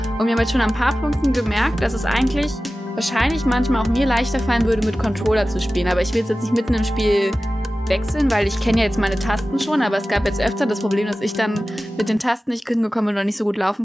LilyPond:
<<
  \new Staff \with { instrumentName = "Ambient pad" } { \time 4/4 \key g \mixolydian \tempo 4 = 138 <a' g'' c'''>1 | <g' f'' b''>1~ | <g' f'' b''>1 | <a' g'' c'''>1~ |
<a' g'' c'''>1 | <g' f'' b''>1~ | <g' f'' b''>1 | }
  \new Staff \with { instrumentName = "Felt piano" } { \time 4/4 \key g \mixolydian <g c' a'>1 | <f b g'>1~ | <f b g'>2~ <f b g'>8 <f b g'>4. | <g c' a'>1~ |
<g c' a'>1 | <f b g'>1~ | <f b g'>2~ <f b g'>8 <f b g'>4. | }
  \new Staff \with { instrumentName = "Synth keys" } { \clef bass \time 4/4 \key g \mixolydian a8 a8 a4 a8 a4 a8 | g8 g8 g4 g8 g4 g8 | g8 g8 g4 g8 g4 g8 | a8 a8 a4 a8 a4 a8 |
a8 a8 a4 a8 a4 a8 | g8 g8 g4 g8 g4 g8 | g8 g8 g4 g8 g4 g8 | }
  \new Staff \with { instrumentName = "808-style bass" } { \clef bass \time 4/4 \key g \mixolydian g,,16 r8 a,,4 c,16. a,,16. a,,8 a,16 a,,8. | r2. r16 g,,8.~ | g,,8. g,,4~ g,,16 d,16 g,,16 g,,8 g,16 g,8. | a,,2 a,4 r16 a,,8. |
g,,16 r8 a,,4 c,16. a,,16. a,,8 a,16 a,,8. | g,,4.~ g,,16 r4. g,,8. | r1 | }
  \new DrumStaff \with { instrumentName = "Drums" } \drummode { \time 4/4 hh8. <hh bd>16 hh8 <hh ss>8 hh8 <hh bd>16 hh16 sn16 bd16 hho8 | <hh bd>8. hh32 hh32 hh32 hh16. <hh ss>8 sn4 hh16 bd16 hh8 | hh8. <hh bd>16 hh8 <hh ss>8 hh8 <hh bd>16 hh16 sn16 bd16 <hh ss>8 | <hh bd>8. hh32 hh32 hh32 hh16. <hh ss>8 sn4 hh16 bd16 hh8 |
hh8. <hh bd>16 hh8 <hh ss>8 hh8 <hh bd>16 hh16 sn16 bd16 hho8 | <hh bd>8. hh32 hh32 hh32 hh16. <hh ss>8 sn4 hh16 bd16 hh8 | hh8. hh16 hh8 <hh ss>8 hh8 hh16 hh16 sn8 <hh ss>8 | }
>>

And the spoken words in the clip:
Und wir haben jetzt schon an ein paar Punkten gemerkt, dass es eigentlich wahrscheinlich manchmal auch mir leichter fallen würde, mit Controller zu spielen. Aber ich will es jetzt nicht mitten im Spiel wechseln, weil ich kenne ja jetzt meine Tasten schon, aber es gab jetzt öfter das Problem, dass ich dann mit den Tasten nicht hingekommen bin oder nicht so gut laufen